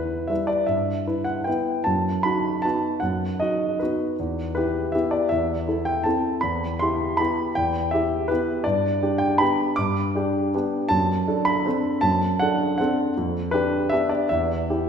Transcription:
Already playing: E2 E4 B4
0.27 G3 E4 B4 E5
0.47 D5
0.66 G2 E5
1.07 E4 B4
1.24 F#5
1.44 B3 E4 B4 G5
1.84 F#2 A5
2.23 D#4 F#4 B5
2.62 B3 D#4 F#4 A5
3.00 F#2 F#5
3.40 D#4 F#4 D#5
3.79 B3 D#4 F#4 B4
4.19 E2
4.55 E4 G4 B4
4.92 B3 E4 G4 E5
5.11 D5
5.29 E2 E5
5.68 E4 A4
5.85 G5
6.04 C4 E4 A4 A5
6.41 E2 B5
6.79 E4 G4 C6
7.17 B3 E4 G4 B5
7.55 E2 G5
7.91 E4 G4 E5
8.28 B3 E4 G4 B4
8.64 G2 D5
9.02 D4 G4
9.18 G5
9.38 B3 D4 G4 B5
9.76 G2 D6
10.15 D4 G4
10.55 B3 D4 G4
10.89 F#2 A5
11.27 D4 A4
11.45 B5
11.66 C4 D4 A4
12.01 F#2 A5
12.39 D4 A4 F#5
12.78 C4 D4 A4 F#5
13.17 F2
13.51 D4 G4 B4
13.89 B3 D4 G4 E5
14.09 D5
14.29 E2 E5
14.70 E4 G4

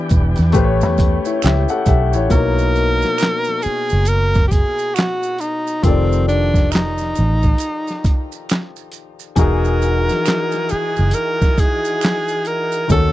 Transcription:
Already playing: E3 B3 D4 E4 G4 D5
0.09 E1, kick, closed hi-hat, maracas
0.36 E2, closed hi-hat, maracas
0.41 snare
0.52 A1 A3 C#4 G4 B4, kick, closed hi-hat, maracas
0.58 C5
0.64 C#5
0.81 E2, snare, maracas
0.98 kick, closed hi-hat, maracas
1.25 E4 C#5, maracas
1.42 C#2 G4 E5, finger snap, snare, closed hi-hat, maracas
1.47 clap
1.69 A4 F#5, maracas
1.86 B1 G4 E5, kick, closed hi-hat, maracas
2.13 A1 E4 C#5, maracas
2.29 B1 B2 A#3 D#4 A#4, kick, closed hi-hat, maracas
2.34 C#5
2.59 maracas
2.76 closed hi-hat, maracas
3.02 snare, maracas
3.18 finger snap, closed hi-hat, maracas
3.23 snare, clap
3.45 maracas
3.49 snare
3.62 G#4, muted fingered electric bass stroke, closed hi-hat, maracas
3.89 F#1, maracas
4.05 A#4, closed hi-hat, maracas
4.35 kick, snare, maracas
4.48 G4 G#4, kick, maracas
4.53 closed hi-hat
4.79 maracas
4.95 F#4, finger snap, snare, closed hi-hat, maracas
5.00 clap
5.23 maracas
5.38 D#4, closed hi-hat, maracas
5.67 maracas
5.83 F1 D#3 F3 C4 G4, kick, closed hi-hat, maracas
5.87 A4 D5
6.13 maracas
6.28 D4, closed hi-hat, maracas
6.54 kick, snare, maracas
6.72 D#4, finger snap, snare, closed hi-hat, maracas
6.76 clap
6.98 snare, maracas
7.15 A1, closed hi-hat, maracas
7.43 kick, maracas
7.58 closed hi-hat, maracas
7.88 snare, maracas
8.04 kick, closed hi-hat, maracas
8.32 maracas
8.49 finger snap, snare, clap, closed hi-hat, maracas
8.76 maracas
8.92 closed hi-hat, maracas
9.19 maracas
9.35 E1 E3 D#4 F#4 G#4 A#4, kick, closed hi-hat, maracas
9.41 G#4
9.65 maracas
9.82 closed hi-hat, maracas
10.09 snare, maracas
10.26 finger snap, snare, clap, closed hi-hat, maracas
10.52 snare, maracas
10.69 G#4, muted fingered electric bass stroke, closed hi-hat, maracas
10.97 F#1, maracas
11.11 A#4, closed hi-hat, maracas
11.42 kick, snare, maracas
11.58 G#4, kick, closed hi-hat, maracas
11.85 maracas
12.01 finger snap, snare, closed hi-hat, maracas
12.06 clap
12.28 maracas
12.45 A#4, closed hi-hat, maracas
12.72 maracas
12.88 D#2 D#3 A3 C#4 F#4 A4, kick, closed hi-hat, maracas
12.93 A4

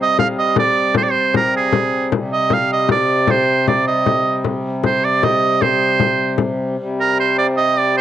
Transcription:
Already playing: C3 G3
0.02 D#5
0.19 F5, frame drum
0.39 D#5
0.56 D5, frame drum
0.95 C5, frame drum
1.03 D5
1.11 C5, frame drum
1.34 A#4, frame drum
1.56 G#4
1.72 frame drum
2.12 C3 G3, frame drum
2.33 D#5
2.50 F5, frame drum
2.73 D#5
2.89 D5, frame drum
3.27 C5, frame drum
3.67 D5, frame drum
3.88 D#5
4.06 frame drum
4.44 frame drum
4.83 C5, frame drum
5.05 D5
5.23 D#5, frame drum
5.62 C5, frame drum
6.00 frame drum
6.38 frame drum
6.58 frame drum
6.77 C3 G3
7.00 A#4
7.20 C5
7.38 D5
7.57 D#5
7.78 D5
7.97 C5

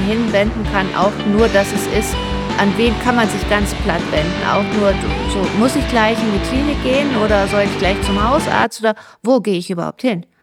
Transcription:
0.10 E2 B2 E3
0.28 E1 E2 B2, snare, open hi-hat
0.46 E2 B2, kick
0.64 D2 D3 A3 D4, kick, open hi-hat
0.83 D3 A3 D4
1.00 D2 D3 A3, snare, open hi-hat
1.19 D3 A3 D4 D5
1.37 G1 G2 D3 G3 B3 D4 G4 B4, kick, crash
1.57 G1 G4 G5
1.75 G1 G2 D3 G3, snare, open hi-hat
1.93 G1 G2 D3 G3 G4 G5, kick
2.12 G1 G2 D3 G3 B4 B5, kick, open hi-hat
2.31 G1, kick
2.50 G1 G2 D3 G3 A4 A5, snare, open hi-hat
2.65 G1 G2 D3 G3 B3 D4 G4 B4
2.69 G3 G5
2.84 F#1 D3 F#3 A3 D4 F#4 A4 F#5, kick, open hi-hat
3.05 F#1 F#4 F#5
3.23 F#1 D3 A3 D4, snare, open hi-hat
3.42 F#1 D3 A3 D4, kick
3.61 F#1 D3 A3 D4, kick, open hi-hat
3.80 F#1, kick
3.97 A1 D3 A3 D4, snare, open hi-hat
4.15 G1 G2 D3 G3 B3 D4 G4 D5, kick, crash
4.33 G1 G2 D3 G3
4.52 G1 G4 G5
4.70 G1 G2 D3 G3, snare, open hi-hat
4.89 G1 G2 D3 G3, kick
4.94 G4 G5
5.08 G1 G2 D3 G3 B4 B5, kick, open hi-hat
5.26 G1, kick
5.43 G1 G2 D3 G3 B3 D4 G4 G5, snare, open hi-hat
5.47 G4
5.63 B1 G2 D3 G3 E4 E5
5.80 A1 A2 E3 A3 C#4 E4 A4, kick, open hi-hat
5.84 A3
6.00 A1
6.18 A1 A2 E3 A3, snare, open hi-hat
6.37 A1 A2 E3 A3, kick
6.55 A1 A2 E3 A3, kick, open hi-hat
6.74 A1, kick
6.92 A1 A2 E3 A3, snare, open hi-hat
7.08 A1 A2 E3 A3 C#4 D4 E4 A4
7.12 A3 D5
7.26 G1 G2 D3 G3 B3 D4 G4, kick, crash
7.46 G1 G4 G5
7.65 G1 G2 D3 G3, snare, open hi-hat
7.84 G1 G2 D3 G3 G4 G5, kick
8.03 G1 G2 D3 G3 B4 B5, kick, open hi-hat
8.21 G1, kick
8.38 G1 G2 D3 G3 A4 A5, snare, open hi-hat
8.55 F1 G2 D3 G3 B3 D4 G4 G5

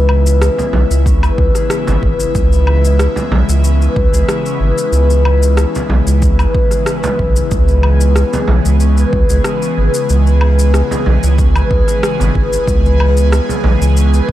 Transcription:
Already playing: C#2 C#3 E3 G#3 B3 C#4 E4 G#4 B4
0.09 low woodblock
0.26 shaker
0.42 cross-stick, shaker
0.58 G#4, frame drum, shaker
0.73 B1, frame drum
0.91 C#2 E4, shaker
1.06 C#4, kick, shaker
1.23 B3, low woodblock, shaker
1.38 C#2, kick
1.55 G#4, cross-stick, shaker
1.70 E4, cross-stick, shaker
1.87 G#1 C#4, frame drum, shaker
2.02 G#1 B4, kick
2.20 shaker
2.34 C#2 B3, kick, shaker
2.52 shaker
2.66 B3, low woodblock
2.85 shaker
2.99 cross-stick, shaker
3.16 G#4, frame drum, shaker
3.32 B1, frame drum
3.48 C#2 E4, shaker
3.63 C#4, shaker
3.80 B3, shaker
3.96 C#2, kick
4.12 C#2 G#4, shaker
4.28 E4, cross-stick, shaker
4.45 C#4, shaker
4.60 G#1 B4
4.78 shaker
4.92 C#2 B3, shaker
5.10 shaker
5.25 low woodblock
5.43 shaker
5.57 cross-stick, shaker
5.74 G#4, frame drum, shaker
5.90 B1, frame drum
6.06 C#2 E4, shaker
6.21 C#4, kick, shaker
6.39 B3, low woodblock, shaker
6.55 kick
6.71 G#4, cross-stick, shaker
6.86 B4, cross-stick, shaker
7.03 G#4, frame drum, shaker
7.19 B1 E4, kick
7.36 shaker
7.51 C#2 B3 G#4, kick, shaker
7.68 shaker
7.83 B3, low woodblock
8.01 shaker
8.16 cross-stick, shaker
8.33 G#4, frame drum, shaker
8.48 B1, frame drum
8.65 C#2 E4, shaker
8.80 C#4, shaker
8.97 B3, shaker
9.13 C#2, kick
9.29 C#2 G#4, shaker
9.44 E4, cross-stick, shaker
9.62 C#4, shaker
9.78 G#1 B4
9.94 shaker
10.09 C#2, shaker
10.27 shaker
10.41 B3, low woodblock
10.59 shaker
10.74 cross-stick, shaker
10.91 G#4, frame drum, shaker
11.06 B1, frame drum
11.23 C#2 E4, shaker
11.38 C#4, kick, shaker
11.56 B3, low woodblock, shaker
11.71 C#2, kick
11.88 G#4, cross-stick, shaker
12.03 E4, cross-stick, shaker
12.20 G#1 C#4, frame drum, shaker
12.35 G#1 B4, kick
12.53 shaker
12.67 C#2 B3, kick, shaker
12.86 shaker
12.99 B3, low woodblock
13.17 shaker
13.32 cross-stick, shaker
13.49 G#4, frame drum, shaker
13.64 B1, frame drum
13.81 C#2 E4, shaker
13.97 C#4, shaker
14.13 B3, shaker
14.29 C#2, kick

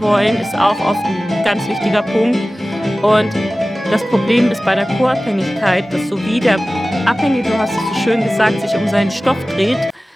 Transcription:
0.01 B2 F3 A3 D4 A4
0.17 E5
0.26 A2 B2 F3 A3 D4 A4 F5
0.43 G5
0.52 E2 E3 B3 D4 G#4 G#5
0.69 A5
0.78 G#2 E3 B3 D4 G#4 G5
0.93 G#5
1.03 E2 E3 G3 C4 E4 A4 A5
1.21 C5
1.28 D2 E3 G3 C4 E4 A4 E5
1.46 G5
1.55 C2 E3 G3 C4 E4 A4
1.59 A5
1.70 G5
1.80 D2 E3 G3 C4 E4 A4 E5
1.95 C#5, muted upright bass stroke
2.05 E2 E3 G3 C4 E4 A4 D5
2.31 G2 E3 G3 C4 E4 A4
2.58 A2 E3 G3 C4 E4 A4
2.72 E4, muted upright bass stroke
2.82 C3 E3 G3 C4 E4 G4 A4
2.97 B4
3.08 A2 E3 G3 C4 E4 A4 C5
3.22 C#5
3.33 F2 E3 G3 C4 E4 A4 D5
3.50 E5
3.59 E2 E3 G3 C4 E4 A4 D5
3.75 C#5
3.84 D2 E3 G3 C4 E4 A4 C5
4.01 B4
4.10 C2 E3 G3 C4 E4 A4 C5
4.28 B4
4.36 A1 E3 G3 C4 E4 A4 D5
4.54 D#5
4.62 B1 E3 G3 C4 E4 A4 E5
4.80 F5
4.87 C2 E3 G3 C4 E4 A4 G5
5.05 E5
5.13 D2 D3 F3 C4 D4 A4 F5
5.30 A4
5.38 A1 D3 F3 C4 D4 A4 C5
5.56 E5
5.63 C2 D3 F3 C4 D4 A4 F5
5.90 D2 D3 F3 C4 D4 A4
6.15 D#2 D#3 F#3 C4 D#4 A4
6.41 F2 D#3 F#3 C4 D#4 A4
6.58 G#5
6.66 F#2 D#3 F#3 C4 D#4 A4 F#5
6.75 G#5
6.84 F#5
6.91 G#2 D#3 F#3 C4 D#4 A4 F5
7.07 F#5
7.16 A2 E3 G3 C4 E4 A4 G5
7.31 B4, muted upright bass stroke
7.41 F2 E3 G3 C4 E4 A4
7.45 E5
7.59 G5
7.67 E2 E3 G3 C4 E4 A4 A5
7.78 B5
7.87 A5
7.93 D2 E3 G3 C4 E4 A4 G5
8.10 F5
8.18 C2 E3 G3 C4 E4 A4 E5
8.37 G4
8.44 B1 E3 G3 C4 E4 A4 B4
8.60 E5, muted upright bass stroke
8.71 A1 E3 G3 C4 E4 A4 D5
8.87 E5
8.96 G1 E3 G3 C4 E4 A4 D5
9.08 C5
9.16 B4
9.21 F1 F3 C4 E4 A4 C5
9.36 B4
9.48 A1 F3 C4 E4 A4 D5
9.64 D#5
9.72 C2 F3 C4 E4 A4 E5

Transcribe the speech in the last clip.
wollen, ist auch oft ein ganz wichtiger Punkt. Und das Problem ist bei der Co-Abhängigkeit, dass so wie der Abhängige, du hast es so schön gesagt, sich um seinen Stoff dreht,